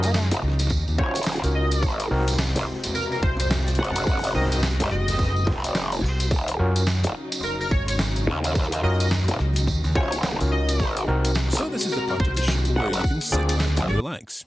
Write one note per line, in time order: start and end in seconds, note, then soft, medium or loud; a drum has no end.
0.00 0.29 F#2 loud
0.00 1.79 C#3 medium
0.00 1.79 F#3 medium
0.00 1.79 D#4 medium
0.00 0.10 D#5 medium
0.00 closed hi-hat medium
0.00 tambourine medium
0.14 snare loud
0.14 tambourine medium
0.31 0.41 D#1 loud
0.31 snare medium
0.31 closed hi-hat medium
0.31 tambourine soft
0.42 0.69 C#2 medium
0.42 snare soft
0.48 snare soft
0.52 snare soft
0.59 snare soft
0.59 closed hi-hat medium
0.59 tambourine medium
0.61 snare soft
0.67 0.85 D#2 loud
0.67 kick medium
0.67 snare soft
0.67 tambourine medium
0.88 0.97 D#2 loud
0.88 tambourine soft
0.98 1.41 D#1 medium
0.98 1.15 C#4 loud
0.98 1.15 F4 medium
0.98 1.15 F#4 medium
0.98 1.15 C5 loud
0.98 1.19 C#5 loud
0.98 kick loud
1.15 closed hi-hat medium
1.15 tambourine medium
1.17 closed hi-hat medium
1.23 snare loud
1.23 closed hi-hat soft
1.23 tambourine medium
1.27 closed hi-hat soft
1.32 closed hi-hat soft
1.36 closed hi-hat soft
1.43 1.81 C#2 loud
1.43 1.81 C#4 medium
1.43 1.81 F4 medium
1.43 1.81 F#4 medium
1.43 1.81 A#4 medium
1.43 closed hi-hat soft
1.43 tambourine soft
1.55 1.90 D#5 loud
1.71 closed hi-hat medium
1.71 tambourine medium
1.82 2.09 G#1 loud
1.82 6.27 C3 medium
1.82 6.27 G#3 medium
1.82 6.27 F#4 medium
1.82 kick loud
1.82 tambourine medium
2.00 closed hi-hat medium
2.00 tambourine soft
2.10 2.53 C2 loud
2.10 2.33 C4 medium
2.10 2.33 D#4 medium
2.10 2.33 F#4 medium
2.10 2.33 A#4 loud
2.28 closed hi-hat medium
2.28 tambourine medium
2.38 snare loud
2.38 tambourine medium
2.55 2.65 G#1 loud
2.55 closed hi-hat medium
2.55 tambourine soft
2.83 closed hi-hat medium
2.83 tambourine medium
2.94 3.06 A#4 medium
2.94 tambourine medium
3.12 3.19 A#4 medium
3.12 tambourine soft
3.23 3.77 C2 medium
3.23 3.34 C5 medium
3.23 kick loud
3.40 3.47 C5 medium
3.40 closed hi-hat medium
3.40 tambourine medium
3.50 snare loud
3.50 snare soft
3.50 tambourine medium
3.68 closed hi-hat soft
3.68 tambourine soft
3.75 4.33 G#1 loud
3.75 4.33 F#5 medium
3.75 closed hi-hat soft
3.84 closed hi-hat soft
3.96 closed hi-hat medium
3.96 tambourine medium
4.07 kick loud
4.07 tambourine medium
4.24 closed hi-hat medium
4.24 tambourine soft
4.35 4.77 C2 loud
4.35 4.58 C4 loud
4.35 4.58 D#4 medium
4.35 4.58 F#4 medium
4.35 4.58 A#4 loud
4.35 4.46 D#5 medium
4.52 4.59 D#5 medium
4.52 closed hi-hat medium
4.52 tambourine medium
4.63 snare loud
4.63 tambourine medium
4.80 4.89 G#1 loud
4.80 snare medium
4.80 closed hi-hat medium
4.80 tambourine soft
4.91 5.17 F#1 loud
4.91 5.47 D#5 medium
4.91 snare soft
5.08 closed hi-hat medium
5.08 tambourine medium
5.19 5.45 F#1 loud
5.19 kick medium
5.19 tambourine medium
5.36 tambourine soft
5.47 6.01 F#1 loud
5.47 kick loud
5.64 closed hi-hat medium
5.64 tambourine medium
5.75 snare loud
5.75 tambourine medium
5.92 closed hi-hat soft
5.92 tambourine soft
6.03 6.29 C2 medium
6.20 closed hi-hat medium
6.20 tambourine medium
6.31 6.57 D#1 loud
6.31 10.76 C#3 medium
6.31 10.76 F#3 medium
6.31 10.76 D#4 medium
6.31 kick loud
6.31 tambourine medium
6.48 closed hi-hat medium
6.48 tambourine soft
6.59 7.02 F#2 medium
6.59 6.82 C#4 medium
6.59 6.82 F4 medium
6.59 6.82 F#4 medium
6.59 6.82 A#4 loud
6.76 closed hi-hat medium
6.76 tambourine medium
6.87 snare loud
6.87 tambourine medium
7.03 7.13 D#1 loud
7.03 closed hi-hat medium
7.03 tambourine soft
7.32 closed hi-hat medium
7.32 tambourine medium
7.43 7.54 A#4 medium
7.43 tambourine medium
7.60 7.67 A#4 medium
7.60 tambourine soft
7.71 8.26 G#1 medium
7.71 7.82 C#5 medium
7.71 kick loud
7.88 7.95 C#5 medium
7.88 closed hi-hat medium
7.88 tambourine medium
7.99 snare loud
7.99 snare soft
7.99 tambourine medium
8.16 closed hi-hat soft
8.16 tambourine soft
8.27 8.82 D#2 loud
8.44 closed hi-hat medium
8.44 tambourine medium
8.55 kick loud
8.55 tambourine medium
8.72 closed hi-hat medium
8.72 tambourine soft
8.83 9.26 F#2 medium
8.83 9.06 C#4 loud
8.83 9.06 F4 medium
8.83 9.06 F#4 medium
8.83 9.06 A#4 loud
8.83 8.94 D#5 medium
9.00 9.08 D#5 medium
9.00 closed hi-hat medium
9.00 tambourine medium
9.11 snare loud
9.11 tambourine medium
9.28 9.38 D#1 loud
9.28 snare medium
9.28 closed hi-hat medium
9.28 tambourine soft
9.39 9.66 C#2 medium
9.39 snare soft
9.56 closed hi-hat medium
9.56 tambourine medium
9.67 9.82 D#2 loud
9.67 kick medium
9.67 tambourine medium
9.84 9.94 D#2 loud
9.84 tambourine soft
9.95 10.38 D#1 loud
9.95 10.12 C#4 loud
9.95 10.12 F4 medium
9.95 10.12 F#4 medium
9.95 10.12 C5 loud
9.95 10.16 C#5 medium
9.95 kick loud
10.12 closed hi-hat medium
10.12 tambourine medium
10.23 snare loud
10.23 tambourine medium
10.41 10.78 C#2 loud
10.41 10.78 C#4 medium
10.41 10.78 F4 medium
10.41 10.78 F#4 medium
10.41 10.78 A#4 medium
10.41 closed hi-hat soft
10.41 tambourine soft
10.51 10.87 D#5 loud
10.69 closed hi-hat medium
10.69 tambourine medium
10.80 11.06 G#1 loud
10.80 13.02 C3 medium
10.80 13.02 G#3 medium
10.80 13.02 F#4 medium
10.80 kick loud
10.80 tambourine medium
10.97 closed hi-hat medium
10.97 tambourine soft
11.08 11.50 C2 medium
11.08 11.31 C4 medium
11.08 11.31 D#4 medium
11.08 11.31 F#4 medium
11.08 11.31 A#4 loud
11.25 closed hi-hat medium
11.25 tambourine medium
11.35 snare loud
11.35 tambourine medium
11.53 11.62 G#1 loud
11.53 tambourine soft
11.58 closed hi-hat medium
11.81 closed hi-hat medium
11.81 tambourine medium
11.92 12.03 A#4 medium
11.92 tambourine medium
12.08 12.16 A#4 medium
12.08 tambourine soft
12.20 12.74 C2 medium
12.20 12.31 C5 medium
12.20 kick loud
12.36 12.44 C5 medium
12.36 closed hi-hat medium
12.36 tambourine medium
12.48 snare loud
12.48 snare soft
12.48 tambourine medium
12.65 closed hi-hat soft
12.65 tambourine soft
12.76 13.02 G#1 loud
12.76 13.11 F#5 loud
12.93 closed hi-hat medium
12.93 tambourine medium
13.04 14.01 D3 medium
13.04 14.01 A#3 medium
13.04 14.01 G#4 medium
13.04 kick loud
13.04 tambourine medium
13.21 closed hi-hat medium
13.21 tambourine soft
13.32 13.75 D2 loud
13.32 13.55 C4 loud
13.32 13.55 D4 medium
13.32 13.55 F4 medium
13.32 13.55 G#4 loud
13.32 13.43 D5 medium
13.49 13.56 D5 medium
13.49 closed hi-hat medium
13.49 tambourine medium
13.60 snare loud
13.60 tambourine medium
13.76 13.86 A#1 medium
13.76 snare medium
13.76 closed hi-hat medium
13.76 tambourine soft
13.88 14.01 G#1 medium
13.88 14.01 D5 loud
13.88 snare soft